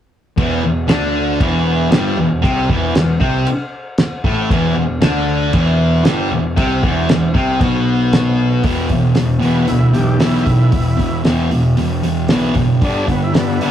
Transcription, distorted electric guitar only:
0.37 0.62 E2 medium
0.37 0.63 E3 loud
0.64 0.85 E2 medium
0.88 1.39 D3 medium
0.88 1.40 D4 loud
1.39 1.89 E2 loud
1.39 1.91 E3 loud
1.90 2.16 G2 loud
1.90 2.17 G3 medium
2.17 2.38 E2 medium
2.42 2.68 C3 loud
2.42 2.69 C4 loud
2.69 2.94 E2 medium
2.69 2.95 E3 loud
2.95 3.16 E2 medium
3.19 3.45 C3 medium
3.19 3.46 C4 loud
4.24 4.50 A2 medium
4.24 4.50 A3 loud
4.50 4.75 E2 medium
4.50 4.76 E3 loud
4.76 4.97 E2 medium
5.01 5.52 D3 medium
5.01 5.53 D4 loud
5.53 6.04 E2 medium
5.53 6.04 E3 loud
6.04 6.30 G2 medium
6.04 6.31 G3 loud
6.32 6.52 E2 medium
6.56 6.82 C3 medium
6.56 6.83 C4 loud
6.82 7.08 E2 medium
6.82 7.08 E3 loud
7.09 7.30 E2 medium
7.34 7.60 C3 medium
7.34 7.61 C4 loud
7.60 8.63 B2 medium
7.60 8.64 B3 loud
8.64 8.89 E2 medium
8.64 8.89 B2 medium
8.64 8.89 E3 loud
8.90 9.14 E2 medium
8.90 9.14 B2 medium
9.15 9.38 E2 medium
9.15 9.39 B2 medium
9.39 9.65 E2 medium
9.39 9.66 B2 loud
9.39 9.66 E3 loud
9.67 9.91 E2 medium
9.67 9.91 B2 medium
9.93 10.17 E2 medium
9.93 10.17 B2 medium
10.19 10.44 E2 medium
10.19 10.45 B2 loud
10.19 10.45 E3 loud
10.46 10.70 E2 medium
10.46 10.70 B2 medium
10.72 10.96 E2 medium
10.72 10.96 B2 medium
10.97 11.21 E2 medium
10.97 11.21 B2 medium
11.24 11.49 E2 medium
11.24 11.49 B2 medium
11.24 11.50 E3 loud
11.51 11.74 E2 medium
11.51 11.75 B2 medium
11.77 12.00 E2 medium
11.77 12.01 B2 medium
12.03 12.27 E2 medium
12.03 12.27 B2 medium
12.29 12.54 E2 medium
12.29 12.54 B2 medium
12.29 12.54 E3 loud
12.55 12.78 E2 medium
12.55 12.79 B2 medium
12.81 13.06 G2 medium
12.81 13.06 D3 medium
12.81 13.07 G3 medium
13.07 13.31 G2 medium
13.07 13.31 D3 medium
13.34 13.57 G2 medium
13.34 13.57 D3 medium
13.61 13.71 G2 medium
13.61 13.71 D3 loud
13.61 13.71 G3 loud

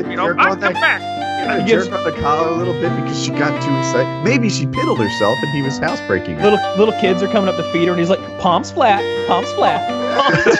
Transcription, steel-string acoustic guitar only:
0.03 0.71 G2 medium
0.03 2.85 D3 medium
0.03 1.44 B3 medium
0.03 1.15 D4 medium
0.03 0.45 F4 medium
0.46 2.82 F4 medium
0.72 1.43 G2 medium
1.17 2.82 D4 medium
1.44 2.82 G2 medium
1.44 2.82 B3 medium
2.15 2.55 A2 medium
2.56 2.84 B2 medium
2.84 3.55 C3 medium
2.84 5.64 E3 medium
2.84 4.26 A#3 medium
2.84 3.97 C4 medium
2.84 3.26 E4 medium
3.28 5.67 E4 medium
3.56 4.24 C3 medium
3.98 5.64 C4 medium
4.25 4.95 C3 medium
4.95 5.37 A#2 medium
5.37 5.66 A2 medium
5.65 6.36 G2 medium
5.65 5.88 B3 medium
5.88 6.77 D4 medium
6.10 8.46 F4 medium
6.36 7.04 G2 medium
6.79 8.18 D4 medium
7.04 7.75 G2 medium
7.04 8.44 B3 medium
7.76 8.44 G2 medium
8.18 8.49 D4 medium
8.47 9.15 G2 medium
8.47 9.60 D4 medium
8.89 10.21 F4 medium
9.16 9.86 G2 medium
9.61 10.21 D4 medium
9.87 10.21 G2 medium
9.87 10.21 B3 medium

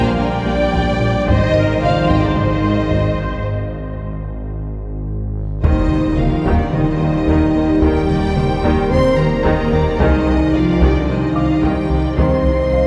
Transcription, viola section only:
0.00 0.19 C5 medium
0.17 0.45 A#4 medium
0.45 1.26 D5 medium
1.27 1.55 C5 medium
1.55 1.81 A#4 medium
1.81 3.42 C5 medium
5.64 5.89 D#3 medium
5.64 9.96 G3 medium
5.92 6.00 D#3 soft
6.19 6.27 D#3 soft
6.46 6.71 D#3 medium
6.74 6.82 D#3 soft
7.02 7.10 D#3 soft
7.29 7.54 D#3 medium
7.57 7.65 D#3 medium
7.82 8.08 D#3 medium
8.10 8.18 D#3 medium
8.37 8.45 D#3 medium
8.64 8.89 D#3 medium
8.91 8.99 D#3 medium
9.19 9.27 D#3 medium
9.45 9.71 D#3 medium
9.73 9.81 D#3 medium
10.00 10.26 D#3 medium
10.27 10.35 C3 medium
10.54 10.62 C3 medium
10.81 11.07 D#3 medium
11.08 11.16 C3 medium
11.35 11.43 C3 soft
11.62 11.88 D#3 medium
11.90 11.98 C3 soft
12.18 12.43 D#3 medium
12.46 12.54 C3 soft
12.72 12.80 C3 soft

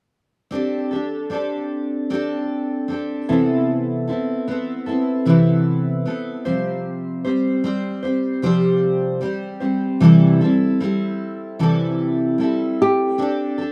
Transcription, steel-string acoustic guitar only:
0.51 0.91 C4 medium
0.51 0.92 D4 medium
0.51 0.91 G4 medium
0.51 0.90 A4 medium
0.91 1.30 D4 soft
0.91 1.30 G4 soft
0.91 1.31 A4 soft
1.30 2.09 C4 medium
1.30 2.09 D4 medium
1.30 2.09 G4 medium
1.30 2.11 A4 medium
2.10 2.87 C4 medium
2.10 2.88 D4 medium
2.10 2.89 G4 medium
2.10 2.90 A4 medium
2.88 3.28 C4 soft
2.88 3.29 D4 soft
2.88 3.28 G4 soft
2.88 3.27 A4 medium
3.29 4.09 C3 soft
3.29 4.09 E3 soft
3.29 4.08 B3 medium
3.29 4.09 C4 medium
3.29 4.07 E4 medium
3.29 4.06 A4 medium
4.07 4.46 B3 soft
4.07 4.47 C4 soft
4.07 4.47 E4 soft
4.07 4.48 A4 soft
4.48 4.87 B3 medium
4.48 4.87 C4 medium
4.48 4.86 E4 medium
4.48 4.85 A4 medium
4.86 5.25 B3 soft
4.86 5.26 C4 soft
4.86 5.25 E4 soft
4.86 5.26 A4 soft
5.25 6.05 C3 medium
5.25 6.06 E3 medium
5.25 6.04 B3 medium
5.25 6.06 C4 medium
5.25 6.06 E4 medium
5.25 6.06 A4 medium
6.06 6.45 B3 soft
6.06 6.45 C4 soft
6.06 6.45 E4 soft
6.06 6.45 A4 medium
6.45 7.25 C3 soft
6.45 7.25 F3 soft
6.45 7.26 G3 soft
6.45 7.26 C4 medium
6.45 7.25 G4 medium
6.45 7.24 C5 medium
7.25 7.62 G3 soft
7.25 7.63 C4 soft
7.25 7.64 G4 soft
7.25 7.64 C5 medium
7.64 8.04 G3 medium
7.64 8.04 C4 medium
7.64 8.03 G4 medium
7.64 8.01 C5 medium
8.03 8.42 G3 soft
8.03 8.43 C4 soft
8.03 8.42 G4 soft
8.03 8.43 C5 soft
8.42 9.22 C3 medium
8.42 9.23 F3 medium
8.42 9.20 G3 medium
8.42 9.21 C4 medium
8.42 9.22 G4 medium
8.42 9.22 C5 medium
9.21 9.61 G3 medium
9.21 9.61 C4 medium
9.21 9.60 G4 medium
9.21 9.59 C5 medium
9.60 10.00 G3 soft
9.60 10.00 C4 soft
9.60 10.01 G4 soft
9.60 10.01 C5 soft
10.00 10.41 C3 medium
10.00 10.41 E3 medium
10.00 10.41 G3 medium
10.00 10.41 C4 medium
10.00 10.40 E4 medium
10.00 10.39 A4 medium
10.41 10.79 G3 soft
10.41 10.79 C4 soft
10.41 10.80 E4 soft
10.41 10.80 A4 soft
10.80 11.60 G3 medium
10.80 11.59 C4 medium
10.80 11.59 E4 medium
10.80 11.60 A4 medium
11.59 12.39 C3 medium
11.59 12.39 E3 medium
11.59 12.38 G3 medium
11.59 12.39 C4 medium
11.59 12.39 E4 medium
11.59 12.40 A4 medium
12.38 13.18 G3 medium
12.38 13.17 C4 medium
12.38 13.18 E4 medium
12.38 13.19 A4 medium
13.18 13.57 C4 medium
13.18 13.58 D4 medium
13.18 13.57 G4 medium
13.18 13.57 A4 medium
13.58 13.71 D4 soft
13.58 13.71 G4 soft
13.58 13.71 A4 soft

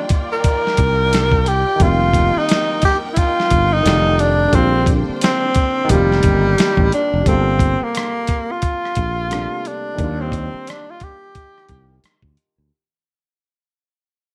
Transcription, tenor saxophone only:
0.33 1.50 A#4 loud
1.48 1.84 G4 medium
1.82 2.40 F4 loud
2.38 2.84 D#4 medium
2.85 2.97 G4 medium
3.14 3.20 E4 medium
3.19 3.75 F4 medium
3.73 4.22 D#4 loud
4.20 4.57 D4 medium
4.55 4.97 C4 loud
5.23 5.92 C4 medium
5.91 6.92 G3 medium
6.94 7.29 D4 medium
7.28 7.85 C4 medium
7.83 8.53 A#3 medium
8.52 9.69 F4 medium
9.67 10.23 D4 medium
10.22 10.71 C4 medium
10.70 10.92 D4 medium
10.91 11.06 F4 medium
11.04 12.05 G4 medium

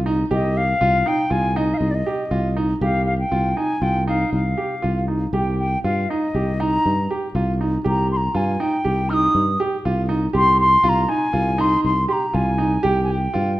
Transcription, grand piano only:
0.06 0.21 D#4 medium
0.31 0.61 G4 medium
0.81 0.96 F4 medium
1.06 1.21 D#4 medium
1.30 1.45 F4 medium
1.56 1.86 D#4 medium
2.06 2.21 G4 medium
2.31 2.46 F4 medium
2.57 2.71 D#4 medium
2.82 3.12 G4 medium
3.32 3.47 F4 medium
3.57 3.72 D#4 medium
3.82 3.97 F4 medium
4.08 4.38 D#4 medium
4.57 4.73 G4 medium
4.82 4.98 F4 medium
5.08 5.23 D#4 medium
5.33 5.64 G4 medium
5.84 5.99 F4 medium
6.10 6.25 D#4 medium
6.35 6.50 G4 medium
6.60 6.90 D#4 medium
7.11 7.25 G4 medium
7.35 7.50 F4 medium
7.61 7.76 D#4 medium
7.84 8.15 G4 medium
8.35 8.50 F4 medium
8.60 8.75 D#4 medium
8.85 9.00 G4 medium
9.10 9.40 D#4 medium
9.60 9.75 G4 medium
9.85 10.00 F4 medium
10.09 10.24 D#4 medium
10.33 10.64 G4 medium
10.83 10.99 F4 medium
11.08 11.24 D#4 medium
11.33 11.48 F4 medium
11.58 11.89 D#4 medium
12.08 12.24 G4 medium
12.33 12.49 F4 medium
12.58 12.74 D#4 medium
12.83 13.14 G4 medium
13.34 13.49 F4 medium

